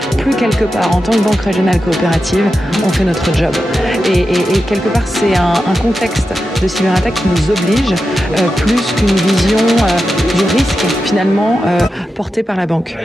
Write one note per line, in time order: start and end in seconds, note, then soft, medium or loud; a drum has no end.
0.00 2.10 E3 medium
0.00 0.29 A3 medium
0.00 8.53 A3 medium
0.00 0.29 C#4 medium
0.00 0.50 C#4 medium
0.00 2.10 C#4 medium
0.00 0.30 E4 medium
0.00 0.30 F#4 medium
0.00 0.50 F#4 medium
0.00 2.10 F#4 medium
0.00 0.50 A4 medium
0.00 0.31 B4 medium
0.00 0.50 B4 medium
0.00 2.10 B4 medium
0.00 0.50 F#5 medium
0.00 clap soft
0.00 riser medium
0.12 kick medium
0.12 closed hi-hat medium
0.31 0.49 A3 medium
0.31 0.50 C#4 medium
0.31 0.50 E4 medium
0.31 0.50 F#4 medium
0.31 0.50 B4 loud
0.31 closed hi-hat medium
0.51 0.63 A3 medium
0.51 0.63 C#4 medium
0.51 1.71 C#4 medium
0.51 0.64 E4 medium
0.51 1.71 F#4 medium
0.51 0.64 F#4 medium
0.51 1.71 A4 medium
0.51 1.71 E5 medium
0.51 0.64 E5 medium
0.51 kick loud
0.51 clap medium
0.51 closed hi-hat medium
0.72 closed hi-hat medium
0.83 clap soft
0.92 kick loud
0.92 closed hi-hat medium
1.13 clap medium
1.13 closed hi-hat soft
1.18 closed hi-hat medium
1.23 closed hi-hat soft
1.28 closed hi-hat medium
1.33 kick medium
1.33 clap medium
1.33 closed hi-hat medium
1.53 closed hi-hat medium
1.73 2.11 F#4 medium
1.73 2.11 B4 medium
1.73 kick medium
1.73 closed hi-hat medium
1.92 2.10 A3 medium
1.92 2.11 C#4 medium
1.92 2.11 E4 medium
1.92 2.11 F#4 medium
1.92 2.11 E5 medium
1.92 clap medium
1.92 closed hi-hat medium
2.11 5.32 A2 medium
2.11 5.32 F3 medium
2.11 3.51 A3 medium
2.11 3.12 C4 medium
2.11 3.12 F4 medium
2.11 3.52 F4 medium
2.11 3.12 G4 medium
2.11 5.32 G4 medium
2.11 3.52 G4 medium
2.11 3.12 A4 medium
2.11 5.32 C5 medium
2.11 3.53 C5 medium
2.11 3.12 E5 medium
2.11 kick loud
2.11 clap medium
2.11 closed hi-hat medium
2.33 closed hi-hat medium
2.53 kick loud
2.53 closed hi-hat medium
2.74 clap medium
2.74 closed hi-hat soft
2.79 closed hi-hat medium
2.84 closed hi-hat soft
2.89 closed hi-hat medium
2.94 kick medium
2.94 clap medium
2.94 closed hi-hat medium
3.14 3.72 C4 medium
3.14 3.72 F4 medium
3.14 3.72 G4 medium
3.14 3.72 A4 medium
3.14 3.72 F5 loud
3.14 closed hi-hat medium
3.24 clap medium
3.34 kick medium
3.34 closed hi-hat medium
3.53 3.71 A3 medium
3.53 3.72 E4 medium
3.53 3.72 F4 medium
3.53 3.72 G4 medium
3.53 3.72 C5 loud
3.53 clap medium
3.53 closed hi-hat medium
3.73 3.85 A3 medium
3.73 3.85 E4 medium
3.73 3.86 F4 medium
3.73 3.86 G4 medium
3.73 3.86 E5 medium
3.73 kick loud
3.73 clap medium
3.73 closed hi-hat medium
3.94 closed hi-hat medium
4.05 clap medium
4.14 kick loud
4.14 closed hi-hat medium
4.35 clap medium
4.35 closed hi-hat soft
4.40 closed hi-hat medium
4.45 closed hi-hat soft
4.50 closed hi-hat medium
4.55 kick loud
4.55 clap medium
4.55 closed hi-hat medium
4.75 closed hi-hat medium
4.84 5.12 A3 medium
4.84 5.13 E4 medium
4.84 5.13 F4 medium
4.84 5.13 G4 medium
4.84 5.13 C5 medium
4.95 kick loud
4.95 closed hi-hat medium
5.14 5.26 A3 medium
5.14 5.33 C4 medium
5.14 5.26 E4 medium
5.14 5.33 F4 medium
5.14 5.27 F4 medium
5.14 5.33 G4 medium
5.14 5.27 G4 medium
5.14 5.33 A4 medium
5.14 5.27 A4 loud
5.14 5.33 F5 medium
5.14 clap medium
5.14 closed hi-hat medium
5.33 8.54 E3 medium
5.33 6.12 A3 medium
5.33 6.13 D4 medium
5.33 11.76 D4 medium
5.33 6.14 D4 medium
5.33 6.14 E4 medium
5.33 8.54 F#4 medium
5.33 6.15 F#4 medium
5.33 6.14 A4 medium
5.33 8.54 C#5 medium
5.33 6.14 C#5 medium
5.33 6.15 C#5 medium
5.33 kick loud
5.33 clap medium
5.33 closed hi-hat medium
5.55 clap medium
5.55 closed hi-hat medium
5.55 high woodblock medium
5.75 kick loud
5.75 clap medium
5.75 closed hi-hat medium
5.96 clap medium
5.96 closed hi-hat soft
6.01 closed hi-hat medium
6.06 closed hi-hat soft
6.11 6.93 A3 medium
6.11 6.94 D4 medium
6.11 closed hi-hat medium
6.16 6.95 E4 medium
6.16 6.95 F#4 medium
6.16 6.96 C#5 medium
6.16 kick loud
6.16 clap medium
6.16 closed hi-hat medium
6.36 clap medium
6.36 closed hi-hat medium
6.56 kick loud
6.56 clap medium
6.56 closed hi-hat medium
6.76 clap medium
6.76 closed hi-hat medium
6.94 7.73 A3 medium
6.94 7.74 D4 medium
6.94 7.75 D4 medium
6.94 7.75 E4 medium
6.94 7.75 F#4 medium
6.94 7.76 F#4 medium
6.94 7.75 A4 medium
6.94 7.75 C#5 medium
6.94 7.75 E5 medium
6.94 kick loud
6.94 clap medium
6.94 closed hi-hat medium
6.98 7.76 C#5 medium
7.16 clap medium
7.16 closed hi-hat medium
7.16 high woodblock medium
7.37 kick loud
7.37 clap medium
7.37 closed hi-hat medium
7.57 clap medium
7.57 closed hi-hat soft
7.62 closed hi-hat medium
7.67 closed hi-hat soft
7.72 8.54 A3 medium
7.72 8.55 D4 medium
7.72 closed hi-hat medium
7.77 8.56 D4 medium
7.77 8.56 E4 medium
7.77 8.56 F#4 medium
7.77 8.56 A4 medium
7.77 8.57 C#5 medium
7.77 8.56 E5 medium
7.77 kick loud
7.77 clap medium
7.77 closed hi-hat medium
7.87 high woodblock medium
7.97 clap medium
7.97 closed hi-hat medium
8.17 kick loud
8.17 clap medium
8.17 closed hi-hat medium
8.37 clap medium
8.37 closed hi-hat medium
8.48 high woodblock medium
8.56 11.76 E3 medium
8.56 8.94 A3 medium
8.56 11.76 A3 medium
8.56 8.95 D4 medium
8.56 8.96 D4 medium
8.56 8.96 E4 medium
8.56 11.76 F#4 medium
8.56 8.97 F#4 medium
8.56 11.76 B4 medium
8.56 8.97 C#5 medium
8.56 kick medium
8.56 clap medium
8.56 closed hi-hat medium
8.68 clap medium
8.78 clap medium
8.78 closed hi-hat medium
8.78 high woodblock medium
8.88 clap medium
8.96 9.35 A3 medium
8.96 9.36 D4 medium
8.96 9.37 D4 medium
8.96 9.37 E4 medium
8.96 9.37 F#4 medium
8.96 9.37 A4 medium
8.96 9.37 C#5 medium
8.96 9.37 E5 medium
8.96 kick loud
8.96 clap loud
8.96 closed hi-hat medium
9.08 clap medium
9.18 clap loud
9.18 closed hi-hat soft
9.23 closed hi-hat medium
9.28 clap medium
9.28 closed hi-hat soft
9.33 9.75 A3 medium
9.33 9.76 D4 medium
9.33 closed hi-hat medium
9.38 9.77 D4 medium
9.38 9.77 E4 medium
9.38 9.77 F#4 medium
9.38 9.77 C#5 medium
9.38 9.78 C#5 medium
9.38 9.77 E5 medium
9.38 kick loud
9.38 clap loud
9.38 closed hi-hat medium
9.49 clap medium
9.58 clap medium
9.58 closed hi-hat medium
9.69 clap medium
9.76 10.15 A3 medium
9.76 10.16 D4 medium
9.76 10.17 D4 medium
9.76 10.17 E4 medium
9.76 10.18 F#4 medium
9.76 10.17 C#5 medium
9.76 10.17 E5 medium
9.76 kick medium
9.76 clap loud
9.76 closed hi-hat medium
9.80 10.18 C#5 medium
9.89 clap medium
9.98 clap loud
9.98 closed hi-hat medium
10.09 clap medium
10.17 10.35 A3 medium
10.17 10.36 D4 medium
10.17 10.37 D4 medium
10.17 10.37 E4 medium
10.17 10.37 F#4 medium
10.17 10.38 F#4 medium
10.17 10.37 A4 medium
10.17 10.37 C#5 medium
10.17 10.38 C#5 medium
10.17 10.37 E5 medium
10.17 kick loud
10.17 clap loud
10.17 closed hi-hat medium
10.29 clap medium
10.37 10.55 A3 medium
10.37 10.56 D4 medium
10.37 10.57 D4 medium
10.37 10.57 E4 medium
10.37 10.57 F#4 medium
10.37 10.58 F#4 medium
10.37 10.57 A4 medium
10.37 10.57 C#5 medium
10.37 10.57 E5 medium
10.37 clap loud
10.37 closed hi-hat medium
10.37 high woodblock medium
10.41 10.58 C#5 medium
10.49 clap medium
10.57 10.75 A3 medium
10.57 10.76 D4 medium
10.57 10.77 E4 medium
10.57 10.78 F#4 medium
10.57 kick loud
10.57 clap loud
10.57 closed hi-hat medium
10.61 10.78 C#5 medium
10.69 clap medium
10.77 10.97 A3 medium
10.77 10.97 D4 medium
10.77 10.98 D4 medium
10.77 10.98 E4 medium
10.77 10.98 F#4 medium
10.77 10.98 A4 medium
10.77 10.98 C#5 medium
10.77 10.98 E5 medium
10.77 clap loud
10.77 closed hi-hat medium
10.81 10.99 C#5 medium
10.81 closed hi-hat medium
10.89 clap medium
10.89 closed hi-hat soft
10.94 closed hi-hat medium
11.80 11.89 A1 medium
11.80 11.89 C#4 medium
11.80 11.89 F#4 medium
11.80 11.89 A4 medium
11.80 11.89 B4 medium
11.80 11.89 E5 medium
11.80 kick loud
11.80 closed hi-hat medium
11.80 crash loud
11.80 impact medium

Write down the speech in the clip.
plus quelque part, en tant que banque régionale coopérative, on fait notre job. Et, et, et quelque part, c'est un, un, contexte de cyberattaque qui nous oblige, euh, plus qu'une vision euh, du risque, finalement, euh, portée par la banque.